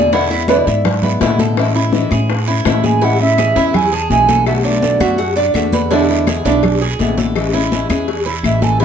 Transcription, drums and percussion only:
0.12 high bongo, high conga, long guiro
0.30 high conga
0.48 high bongo, high conga, short guiro, claves
0.67 high conga, short guiro
0.85 high bongo, high conga, low conga, long guiro, claves
1.03 high conga, low conga
1.20 high bongo, low bongo, high conga, short guiro
1.39 high conga, short guiro
1.57 high bongo, high conga, long guiro, claves
1.75 high bongo, high conga
1.93 high bongo, high conga, short guiro
2.11 high conga, short guiro, claves
2.29 high bongo, high conga, long guiro
2.48 high bongo, high conga
2.65 high bongo, low bongo, high conga, short guiro, claves
2.84 high bongo, high conga, short guiro
3.02 cowbell, high conga, long guiro
3.21 high conga
3.38 cowbell, high conga, short guiro, claves
3.56 cowbell, high conga, short guiro
3.74 cowbell, high conga, low conga, long guiro, claves
3.93 high conga
4.10 cowbell, high conga, short guiro
4.29 cowbell, high conga, short guiro
4.46 cowbell, high conga, long guiro, claves
4.65 high conga
4.82 cowbell, high conga, short guiro
5.01 cowbell, high conga, short guiro, claves
5.19 cowbell, high conga, long guiro
5.37 high conga
5.55 cowbell, high conga, short guiro, claves
5.73 cowbell, high conga, short guiro
5.91 cowbell, high conga, long guiro
6.10 high conga
6.27 cowbell, high conga, short guiro, claves
6.45 cowbell, high conga, short guiro
6.63 cowbell, high conga, low conga, long guiro, claves
6.82 high conga
6.99 cowbell, high conga, short guiro
7.18 cowbell, high conga, short guiro
7.36 cowbell, high conga, long guiro, claves
7.55 high conga
7.72 cowbell, high conga, short guiro
7.90 cowbell, high conga, short guiro, claves
8.08 cowbell, high conga, long guiro
8.26 high conga
8.44 cowbell, high conga, short guiro, claves
8.62 cowbell, high conga, short guiro
8.80 cowbell, long guiro

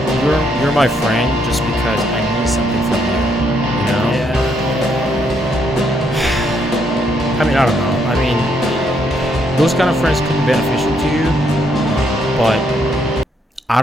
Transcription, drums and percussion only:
0.07 snare, clap, open hi-hat
0.31 kick, open hi-hat
0.55 open hi-hat
0.80 open hi-hat
1.03 snare, clap, open hi-hat
1.26 kick, open hi-hat
1.50 kick, open hi-hat
1.74 kick, open hi-hat
1.98 snare, clap, open hi-hat
2.21 open hi-hat
2.45 kick, open hi-hat
2.69 open hi-hat
2.92 snare, clap, open hi-hat
3.15 kick, open hi-hat
3.39 kick, high tom
3.63 mid tom
3.75 mid tom
3.87 snare, clap
4.11 snare
4.23 floor tom
4.35 kick, crash
4.59 ride
4.81 snare, clap, ride
5.06 ride
5.17 kick
5.30 kick, ride
5.53 kick, clap, ride
5.77 snare, clap, ride
6.01 ride
6.24 kick, ride
6.49 ride
6.72 snare, clap, ride
6.97 ride
7.08 kick
7.20 kick, ride
7.43 kick, clap, ride
7.67 snare, clap, ride
7.92 ride
8.15 kick, ride
8.39 ride
8.63 snare, clap, ride
8.87 ride
8.98 kick
9.11 kick, ride
9.34 kick, clap, ride
9.58 snare, clap, ride
9.83 ride
10.06 kick, ride
10.30 ride
10.54 snare, clap, ride
10.79 ride
10.90 kick
11.02 kick, ride
11.25 kick, clap, ride
11.49 snare, clap
11.74 snare
11.86 snare
11.97 kick, crash, splash
12.21 ride
12.45 snare, clap, ride
12.69 ride
12.81 kick
12.92 kick, ride
13.17 kick, clap, ride

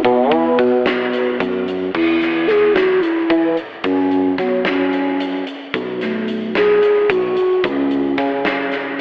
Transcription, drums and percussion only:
0.04 kick, closed hi-hat
0.31 kick, closed hi-hat
0.59 kick, closed hi-hat
0.86 snare, closed hi-hat
1.13 closed hi-hat
1.40 kick, closed hi-hat
1.68 closed hi-hat
1.95 kick, crash
2.22 snare, closed hi-hat
2.49 snare, closed hi-hat
2.76 snare, closed hi-hat
3.03 closed hi-hat
3.30 kick, closed hi-hat
3.57 closed hi-hat
3.84 kick, closed hi-hat
4.11 closed hi-hat
4.38 kick, snare, closed hi-hat
4.65 snare, closed hi-hat
4.93 closed hi-hat
5.20 closed hi-hat
5.47 closed hi-hat
5.74 kick, closed hi-hat
6.01 snare, closed hi-hat
6.28 closed hi-hat
6.55 snare, closed hi-hat
6.83 closed hi-hat
7.10 kick, closed hi-hat
7.37 closed hi-hat
7.64 kick, closed hi-hat
7.91 closed hi-hat
8.18 kick, snare, closed hi-hat
8.45 snare, closed hi-hat
8.72 snare, closed hi-hat

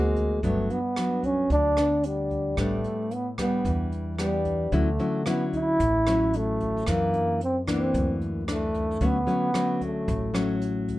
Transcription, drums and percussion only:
0.16 kick, closed hi-hat
0.43 kick, closed hi-hat
0.70 closed hi-hat
0.96 cross-stick, closed hi-hat
1.23 kick, closed hi-hat
1.50 kick, closed hi-hat
1.77 cross-stick, closed hi-hat
2.04 closed hi-hat
2.30 kick, closed hi-hat
2.57 kick, cross-stick, closed hi-hat
2.84 closed hi-hat
3.11 closed hi-hat
3.38 kick, cross-stick, closed hi-hat
3.65 kick, closed hi-hat
3.92 closed hi-hat
4.19 cross-stick, closed hi-hat
4.45 kick, closed hi-hat
4.72 kick, closed hi-hat
4.99 closed hi-hat
5.26 cross-stick, closed hi-hat
5.53 kick, closed hi-hat
5.80 kick, closed hi-hat
6.07 cross-stick, closed hi-hat
6.33 closed hi-hat
6.60 kick, closed hi-hat
6.87 kick, cross-stick, closed hi-hat
7.14 closed hi-hat
7.41 closed hi-hat
7.67 kick, cross-stick, closed hi-hat
7.94 kick, closed hi-hat
8.21 closed hi-hat
8.48 cross-stick, closed hi-hat
8.74 kick, closed hi-hat
9.01 kick, closed hi-hat
9.28 closed hi-hat
9.54 cross-stick, closed hi-hat
9.81 kick, closed hi-hat
10.08 kick, closed hi-hat
10.35 cross-stick, closed hi-hat
10.62 closed hi-hat
10.88 kick, closed hi-hat

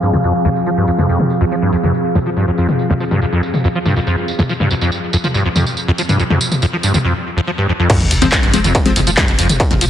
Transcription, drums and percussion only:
0.02 tambourine
0.13 mid tom, tambourine
0.24 tambourine
0.45 mid tom, tambourine
0.56 tambourine
0.66 tambourine
0.88 tambourine
0.98 mid tom, tambourine
1.09 tambourine
1.20 mid tom
1.30 tambourine
1.41 tambourine
1.51 tambourine
1.73 tambourine
1.83 mid tom, tambourine
1.94 tambourine
2.15 mid tom, tambourine
2.26 tambourine
2.36 tambourine
2.58 tambourine
2.69 mid tom, tambourine
2.79 tambourine
2.90 mid tom
3.00 tambourine
3.11 mid tom, tambourine
3.22 tambourine
3.43 tambourine
3.54 mid tom, tambourine
3.64 tambourine
3.85 mid tom, tambourine
3.96 tambourine
4.07 tambourine
4.28 tambourine
4.39 mid tom, tambourine
4.49 tambourine
4.60 mid tom
4.71 tambourine
4.81 tambourine
4.92 tambourine
5.13 tambourine
5.24 mid tom, tambourine
5.34 tambourine
5.56 mid tom, tambourine
5.66 tambourine
5.77 tambourine
5.98 tambourine
6.09 mid tom, tambourine
6.19 tambourine
6.30 mid tom
6.41 tambourine
6.52 mid tom, tambourine
6.62 tambourine
6.83 tambourine
6.94 mid tom, tambourine
7.90 kick, closed hi-hat, crash, ride, tambourine
8.01 closed hi-hat, mid tom
8.11 open hi-hat, tambourine
8.22 closed hi-hat, mid tom, tambourine
8.32 kick, clap, closed hi-hat, ride, tambourine
8.43 closed hi-hat
8.54 open hi-hat, tambourine
8.64 closed hi-hat, mid tom, tambourine
8.75 kick, closed hi-hat, ride, tambourine
8.86 closed hi-hat
8.96 open hi-hat, mid tom, tambourine
9.07 closed hi-hat, tambourine
9.17 kick, clap, closed hi-hat, ride, tambourine
9.28 closed hi-hat
9.39 open hi-hat, tambourine
9.49 closed hi-hat, mid tom, tambourine
9.60 kick, closed hi-hat, ride, tambourine
9.71 closed hi-hat, mid tom
9.81 open hi-hat, tambourine

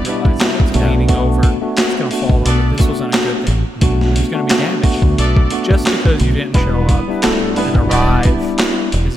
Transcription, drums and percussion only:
0.05 closed hi-hat
0.25 kick
0.40 snare, clap, closed hi-hat
0.60 kick
0.74 closed hi-hat
1.09 kick, closed hi-hat
1.43 kick, closed hi-hat
1.77 snare, clap, closed hi-hat
2.11 open hi-hat
2.29 kick
2.46 closed hi-hat
2.78 kick, closed hi-hat
3.12 snare, clap, closed hi-hat
3.47 closed hi-hat
3.81 kick, closed hi-hat
4.01 snare
4.16 closed hi-hat
4.49 snare, clap, closed hi-hat
4.83 kick, open hi-hat
5.02 kick
5.18 closed hi-hat
5.37 kick
5.50 closed hi-hat
5.71 kick
5.85 snare, clap, closed hi-hat
6.06 kick
6.20 closed hi-hat
6.54 kick, closed hi-hat
6.89 kick, closed hi-hat
7.22 snare, clap, closed hi-hat
7.56 open hi-hat
7.75 kick
7.91 closed hi-hat
8.23 kick, closed hi-hat
8.58 snare, clap, closed hi-hat
8.92 closed hi-hat

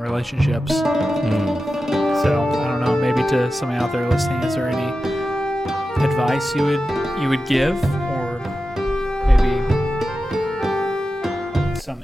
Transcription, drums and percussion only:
0.06 darbuka tek, frame drum
0.37 darbuka dum, frame drum
1.00 darbuka tek, frame drum
1.30 darbuka tek, frame drum
1.62 darbuka tek
1.70 darbuka ka
1.77 darbuka tek
1.86 darbuka ka
1.93 darbuka tek, frame drum
2.02 darbuka ka
2.09 darbuka tek
2.16 darbuka ka
2.24 frame drum, darbuka dum
2.86 darbuka tek, frame drum
3.17 darbuka tek, frame drum
3.79 darbuka tek, frame drum
4.11 frame drum, darbuka dum
4.72 darbuka tek, frame drum
5.03 darbuka tek, frame drum
5.65 darbuka tek, frame drum
5.96 frame drum, darbuka dum
6.59 darbuka tek, frame drum
6.89 darbuka tek, frame drum
7.83 darbuka dum, frame drum
8.44 darbuka tek, frame drum
8.75 darbuka tek, frame drum
9.06 darbuka tek
9.13 darbuka ka
9.21 darbuka tek
9.29 darbuka ka
9.35 darbuka tek, frame drum
9.43 darbuka ka
9.51 darbuka tek
9.60 darbuka ka
9.67 darbuka dum, frame drum
10.30 darbuka tek, frame drum
10.61 darbuka tek, frame drum
11.24 darbuka tek, frame drum
11.54 darbuka dum, frame drum

